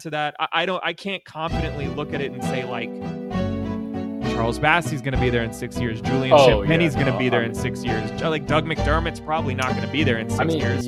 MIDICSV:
0, 0, Header, 1, 8, 480
1, 0, Start_track
1, 0, Tempo, 606061
1, 1200, Time_signature, 6, 3, 24, 8
1, 8562, End_track
2, 0, Start_track
2, 0, Title_t, "Violin section"
2, 0, Program_c, 0, 48
2, 1193, Note_on_c, 0, 76, 44
2, 1420, Note_off_c, 0, 76, 0
2, 1450, Note_on_c, 0, 74, 34
2, 1513, Note_off_c, 0, 74, 0
2, 1688, Note_on_c, 0, 76, 31
2, 1751, Note_off_c, 0, 76, 0
2, 1926, Note_on_c, 0, 76, 40
2, 2146, Note_off_c, 0, 76, 0
2, 2422, Note_on_c, 0, 76, 34
2, 2485, Note_off_c, 0, 76, 0
2, 2657, Note_on_c, 0, 73, 50
2, 2872, Note_off_c, 0, 73, 0
2, 2892, Note_on_c, 0, 71, 38
2, 2956, Note_off_c, 0, 71, 0
2, 3140, Note_on_c, 0, 73, 43
2, 3203, Note_off_c, 0, 73, 0
2, 3362, Note_on_c, 0, 75, 52
2, 3584, Note_off_c, 0, 75, 0
2, 3843, Note_on_c, 0, 75, 39
2, 3906, Note_off_c, 0, 75, 0
2, 4085, Note_on_c, 0, 76, 44
2, 4306, Note_off_c, 0, 76, 0
2, 4554, Note_on_c, 0, 71, 35
2, 4618, Note_off_c, 0, 71, 0
2, 4805, Note_on_c, 0, 76, 44
2, 5026, Note_off_c, 0, 76, 0
2, 5037, Note_on_c, 0, 76, 40
2, 5100, Note_off_c, 0, 76, 0
2, 5287, Note_on_c, 0, 71, 39
2, 5350, Note_off_c, 0, 71, 0
2, 5533, Note_on_c, 0, 76, 52
2, 5750, Note_off_c, 0, 76, 0
2, 5999, Note_on_c, 0, 71, 41
2, 6062, Note_off_c, 0, 71, 0
2, 6246, Note_on_c, 0, 76, 49
2, 6466, Note_off_c, 0, 76, 0
2, 6480, Note_on_c, 0, 76, 44
2, 6544, Note_off_c, 0, 76, 0
2, 6710, Note_on_c, 0, 71, 37
2, 6773, Note_off_c, 0, 71, 0
2, 6952, Note_on_c, 0, 74, 57
2, 7179, Note_off_c, 0, 74, 0
2, 7428, Note_on_c, 0, 70, 41
2, 7491, Note_off_c, 0, 70, 0
2, 7667, Note_on_c, 0, 74, 56
2, 7896, Note_off_c, 0, 74, 0
2, 7913, Note_on_c, 0, 74, 50
2, 7976, Note_off_c, 0, 74, 0
2, 8150, Note_on_c, 0, 70, 45
2, 8213, Note_off_c, 0, 70, 0
2, 8398, Note_on_c, 0, 74, 59
2, 8562, Note_off_c, 0, 74, 0
2, 8562, End_track
3, 0, Start_track
3, 0, Title_t, "Violin section"
3, 0, Program_c, 1, 48
3, 1210, Note_on_c, 1, 67, 38
3, 1428, Note_off_c, 1, 67, 0
3, 1444, Note_on_c, 1, 66, 30
3, 1507, Note_off_c, 1, 66, 0
3, 1698, Note_on_c, 1, 67, 28
3, 1761, Note_off_c, 1, 67, 0
3, 1917, Note_on_c, 1, 67, 42
3, 2142, Note_off_c, 1, 67, 0
3, 2390, Note_on_c, 1, 67, 36
3, 2453, Note_off_c, 1, 67, 0
3, 2626, Note_on_c, 1, 66, 45
3, 2856, Note_off_c, 1, 66, 0
3, 2880, Note_on_c, 1, 64, 39
3, 2944, Note_off_c, 1, 64, 0
3, 3118, Note_on_c, 1, 66, 41
3, 3181, Note_off_c, 1, 66, 0
3, 3348, Note_on_c, 1, 66, 52
3, 3577, Note_off_c, 1, 66, 0
3, 3835, Note_on_c, 1, 66, 41
3, 3899, Note_off_c, 1, 66, 0
3, 4082, Note_on_c, 1, 67, 47
3, 4304, Note_off_c, 1, 67, 0
3, 4558, Note_on_c, 1, 64, 34
3, 4622, Note_off_c, 1, 64, 0
3, 4785, Note_on_c, 1, 67, 56
3, 5015, Note_off_c, 1, 67, 0
3, 5037, Note_on_c, 1, 67, 39
3, 5100, Note_off_c, 1, 67, 0
3, 5273, Note_on_c, 1, 64, 41
3, 5336, Note_off_c, 1, 64, 0
3, 5506, Note_on_c, 1, 67, 48
3, 5736, Note_off_c, 1, 67, 0
3, 5989, Note_on_c, 1, 64, 38
3, 6053, Note_off_c, 1, 64, 0
3, 6237, Note_on_c, 1, 67, 60
3, 6462, Note_off_c, 1, 67, 0
3, 6478, Note_on_c, 1, 67, 45
3, 6542, Note_off_c, 1, 67, 0
3, 6721, Note_on_c, 1, 64, 44
3, 6784, Note_off_c, 1, 64, 0
3, 6953, Note_on_c, 1, 67, 51
3, 7180, Note_off_c, 1, 67, 0
3, 7435, Note_on_c, 1, 62, 43
3, 7499, Note_off_c, 1, 62, 0
3, 7669, Note_on_c, 1, 67, 57
3, 7898, Note_off_c, 1, 67, 0
3, 7915, Note_on_c, 1, 67, 37
3, 7978, Note_off_c, 1, 67, 0
3, 8172, Note_on_c, 1, 62, 50
3, 8235, Note_off_c, 1, 62, 0
3, 8409, Note_on_c, 1, 67, 52
3, 8562, Note_off_c, 1, 67, 0
3, 8562, End_track
4, 0, Start_track
4, 0, Title_t, "Viola section"
4, 0, Program_c, 2, 48
4, 1200, Note_on_c, 2, 59, 43
4, 1423, Note_off_c, 2, 59, 0
4, 1439, Note_on_c, 2, 59, 31
4, 1502, Note_off_c, 2, 59, 0
4, 1675, Note_on_c, 2, 59, 32
4, 1739, Note_off_c, 2, 59, 0
4, 1924, Note_on_c, 2, 59, 43
4, 2146, Note_off_c, 2, 59, 0
4, 2405, Note_on_c, 2, 59, 40
4, 2469, Note_off_c, 2, 59, 0
4, 2647, Note_on_c, 2, 57, 40
4, 2867, Note_off_c, 2, 57, 0
4, 2895, Note_on_c, 2, 57, 40
4, 2958, Note_off_c, 2, 57, 0
4, 3127, Note_on_c, 2, 57, 44
4, 3190, Note_off_c, 2, 57, 0
4, 3367, Note_on_c, 2, 57, 64
4, 3587, Note_off_c, 2, 57, 0
4, 3843, Note_on_c, 2, 57, 37
4, 3907, Note_off_c, 2, 57, 0
4, 4079, Note_on_c, 2, 59, 50
4, 4303, Note_off_c, 2, 59, 0
4, 4560, Note_on_c, 2, 59, 35
4, 4624, Note_off_c, 2, 59, 0
4, 4800, Note_on_c, 2, 59, 53
4, 5023, Note_off_c, 2, 59, 0
4, 5035, Note_on_c, 2, 59, 45
4, 5099, Note_off_c, 2, 59, 0
4, 5270, Note_on_c, 2, 59, 44
4, 5333, Note_off_c, 2, 59, 0
4, 5504, Note_on_c, 2, 59, 43
4, 5735, Note_off_c, 2, 59, 0
4, 5993, Note_on_c, 2, 59, 42
4, 6056, Note_off_c, 2, 59, 0
4, 6235, Note_on_c, 2, 59, 54
4, 6453, Note_off_c, 2, 59, 0
4, 6462, Note_on_c, 2, 59, 43
4, 6525, Note_off_c, 2, 59, 0
4, 6709, Note_on_c, 2, 59, 40
4, 6773, Note_off_c, 2, 59, 0
4, 6934, Note_on_c, 2, 58, 54
4, 7169, Note_off_c, 2, 58, 0
4, 7422, Note_on_c, 2, 58, 45
4, 7486, Note_off_c, 2, 58, 0
4, 7658, Note_on_c, 2, 58, 62
4, 7891, Note_off_c, 2, 58, 0
4, 7907, Note_on_c, 2, 58, 50
4, 7971, Note_off_c, 2, 58, 0
4, 8145, Note_on_c, 2, 58, 48
4, 8209, Note_off_c, 2, 58, 0
4, 8396, Note_on_c, 2, 58, 57
4, 8562, Note_off_c, 2, 58, 0
4, 8562, End_track
5, 0, Start_track
5, 0, Title_t, "French horn section"
5, 0, Program_c, 3, 60
5, 1215, Note_on_c, 3, 55, 35
5, 1217, Note_on_c, 3, 59, 38
5, 2616, Note_off_c, 3, 55, 0
5, 2617, Note_off_c, 3, 59, 0
5, 2636, Note_on_c, 3, 57, 46
5, 2639, Note_on_c, 3, 61, 46
5, 3345, Note_off_c, 3, 61, 0
5, 3364, Note_on_c, 3, 63, 48
5, 3838, Note_off_c, 3, 57, 0
5, 3842, Note_off_c, 3, 63, 0
5, 4065, Note_on_c, 3, 59, 49
5, 4067, Note_on_c, 3, 55, 46
5, 6921, Note_off_c, 3, 59, 0
5, 6922, Note_off_c, 3, 55, 0
5, 6961, Note_on_c, 3, 55, 56
5, 6970, Note_on_c, 3, 58, 54
5, 8562, Note_off_c, 3, 55, 0
5, 8562, Note_off_c, 3, 58, 0
5, 8562, End_track
6, 0, Start_track
6, 0, Title_t, "Cello section"
6, 0, Program_c, 4, 48
6, 1203, Note_on_c, 4, 40, 41
6, 1266, Note_off_c, 4, 40, 0
6, 1445, Note_on_c, 4, 40, 30
6, 1508, Note_off_c, 4, 40, 0
6, 1675, Note_on_c, 4, 40, 30
6, 1739, Note_off_c, 4, 40, 0
6, 1918, Note_on_c, 4, 40, 46
6, 1981, Note_off_c, 4, 40, 0
6, 2398, Note_on_c, 4, 40, 37
6, 2462, Note_off_c, 4, 40, 0
6, 2634, Note_on_c, 4, 42, 53
6, 2698, Note_off_c, 4, 42, 0
6, 2883, Note_on_c, 4, 42, 36
6, 2946, Note_off_c, 4, 42, 0
6, 3123, Note_on_c, 4, 42, 40
6, 3186, Note_off_c, 4, 42, 0
6, 3361, Note_on_c, 4, 47, 62
6, 3424, Note_off_c, 4, 47, 0
6, 3839, Note_on_c, 4, 47, 42
6, 3903, Note_off_c, 4, 47, 0
6, 4079, Note_on_c, 4, 40, 48
6, 4142, Note_off_c, 4, 40, 0
6, 4559, Note_on_c, 4, 40, 31
6, 4622, Note_off_c, 4, 40, 0
6, 4798, Note_on_c, 4, 40, 53
6, 4861, Note_off_c, 4, 40, 0
6, 5039, Note_on_c, 4, 40, 42
6, 5102, Note_off_c, 4, 40, 0
6, 5282, Note_on_c, 4, 40, 35
6, 5346, Note_off_c, 4, 40, 0
6, 5516, Note_on_c, 4, 40, 54
6, 5579, Note_off_c, 4, 40, 0
6, 5998, Note_on_c, 4, 40, 36
6, 6061, Note_off_c, 4, 40, 0
6, 6240, Note_on_c, 4, 40, 58
6, 6304, Note_off_c, 4, 40, 0
6, 6480, Note_on_c, 4, 40, 43
6, 6543, Note_off_c, 4, 40, 0
6, 6717, Note_on_c, 4, 40, 37
6, 6780, Note_off_c, 4, 40, 0
6, 6956, Note_on_c, 4, 43, 61
6, 7020, Note_off_c, 4, 43, 0
6, 7442, Note_on_c, 4, 43, 41
6, 7505, Note_off_c, 4, 43, 0
6, 7677, Note_on_c, 4, 43, 60
6, 7741, Note_off_c, 4, 43, 0
6, 7919, Note_on_c, 4, 43, 45
6, 7983, Note_off_c, 4, 43, 0
6, 8157, Note_on_c, 4, 43, 47
6, 8221, Note_off_c, 4, 43, 0
6, 8397, Note_on_c, 4, 43, 61
6, 8460, Note_off_c, 4, 43, 0
6, 8562, End_track
7, 0, Start_track
7, 0, Title_t, "Double bass section"
7, 0, Program_c, 5, 48
7, 1202, Note_on_c, 5, 28, 41
7, 1424, Note_off_c, 5, 28, 0
7, 2646, Note_on_c, 5, 30, 51
7, 2866, Note_off_c, 5, 30, 0
7, 3361, Note_on_c, 5, 35, 54
7, 3584, Note_off_c, 5, 35, 0
7, 4080, Note_on_c, 5, 28, 48
7, 4144, Note_off_c, 5, 28, 0
7, 4562, Note_on_c, 5, 28, 33
7, 4625, Note_off_c, 5, 28, 0
7, 4794, Note_on_c, 5, 28, 47
7, 4857, Note_off_c, 5, 28, 0
7, 5035, Note_on_c, 5, 28, 35
7, 5099, Note_off_c, 5, 28, 0
7, 5278, Note_on_c, 5, 28, 42
7, 5342, Note_off_c, 5, 28, 0
7, 5514, Note_on_c, 5, 28, 47
7, 5577, Note_off_c, 5, 28, 0
7, 5999, Note_on_c, 5, 28, 38
7, 6062, Note_off_c, 5, 28, 0
7, 6248, Note_on_c, 5, 28, 56
7, 6312, Note_off_c, 5, 28, 0
7, 6479, Note_on_c, 5, 28, 38
7, 6542, Note_off_c, 5, 28, 0
7, 6718, Note_on_c, 5, 28, 41
7, 6782, Note_off_c, 5, 28, 0
7, 6962, Note_on_c, 5, 31, 55
7, 7026, Note_off_c, 5, 31, 0
7, 7445, Note_on_c, 5, 31, 39
7, 7509, Note_off_c, 5, 31, 0
7, 7684, Note_on_c, 5, 31, 59
7, 7747, Note_off_c, 5, 31, 0
7, 7932, Note_on_c, 5, 31, 42
7, 7996, Note_off_c, 5, 31, 0
7, 8176, Note_on_c, 5, 31, 47
7, 8239, Note_off_c, 5, 31, 0
7, 8413, Note_on_c, 5, 31, 60
7, 8477, Note_off_c, 5, 31, 0
7, 8562, End_track
8, 0, Start_track
8, 0, Title_t, "Taiko and cinematic ensemble drums"
8, 1202, Note_on_c, 9, 41, 39
8, 1281, Note_off_c, 9, 41, 0
8, 4074, Note_on_c, 9, 41, 48
8, 4153, Note_off_c, 9, 41, 0
8, 5158, Note_on_c, 9, 41, 28
8, 5237, Note_off_c, 9, 41, 0
8, 6964, Note_on_c, 9, 41, 56
8, 7043, Note_off_c, 9, 41, 0
8, 8562, End_track
0, 0, End_of_file